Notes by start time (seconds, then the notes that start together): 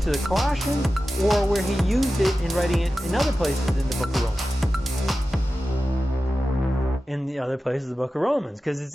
Already playing: C2
0.02 closed hi-hat
0.14 open hi-hat, ride
0.26 closed hi-hat, high woodblock
0.37 kick, clap, closed hi-hat
0.49 closed hi-hat
0.61 clap, open hi-hat, ride
0.73 closed hi-hat
0.85 kick, closed hi-hat
0.96 closed hi-hat, high woodblock
1.08 open hi-hat, ride
1.20 closed hi-hat
1.32 kick, clap, closed hi-hat
1.44 closed hi-hat
1.56 open hi-hat, ride
1.67 closed hi-hat
1.79 C2, kick, closed hi-hat
1.91 closed hi-hat
2.03 open hi-hat, ride
2.15 closed hi-hat
2.26 kick, clap, closed hi-hat
2.38 closed hi-hat
2.50 open hi-hat, ride
2.62 closed hi-hat
2.74 kick, closed hi-hat
2.85 closed hi-hat
2.97 open hi-hat, ride, high woodblock
3.09 closed hi-hat
3.21 kick, clap, closed hi-hat
3.33 closed hi-hat
3.45 open hi-hat, ride
3.56 closed hi-hat
3.68 kick, closed hi-hat
3.80 closed hi-hat
3.92 open hi-hat, ride
4.04 closed hi-hat, high woodblock
4.15 kick, clap, closed hi-hat
4.27 closed hi-hat
4.39 clap, open hi-hat, ride
4.51 closed hi-hat
4.63 kick, closed hi-hat
4.74 closed hi-hat, high woodblock
4.86 open hi-hat, ride
4.98 closed hi-hat
5.10 kick, clap, closed hi-hat
5.22 closed hi-hat
5.33 C2, kick